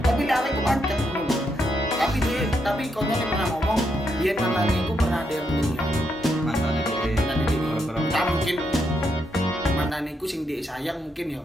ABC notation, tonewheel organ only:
X:1
M:4/4
L:1/16
Q:"Swing 16ths" 1/4=97
K:Ebphr
V:1 name="Tonewheel organ"
[A,DEFc]4 z [A,DEFc]4 z [A,DEFc]3 z [A,DEFc]2- | [A,DEFc]2 z [A,DEFc]3 z [A,DEFc]4 z [A,DEFd]3 z | [G,DE=FB]4 z [G,DEFB]4 z [G,DEFd]3 z [G,DEFA]2- | [G,DE=FA]2 z [G,DEFd]3 z [G,DEFB]4 z [G,DEFB]3 z |]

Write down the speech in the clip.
Tapi lari aku pancet ngono lho. Tapi dia, tapi konyolnya pernah ngomong, biar mantannya itu pernah ada yang meninggal. Mantane Dek. Mantannya dia. Gara-gara Entah mungkin mantannya itu sing dia sayang mungkin ya.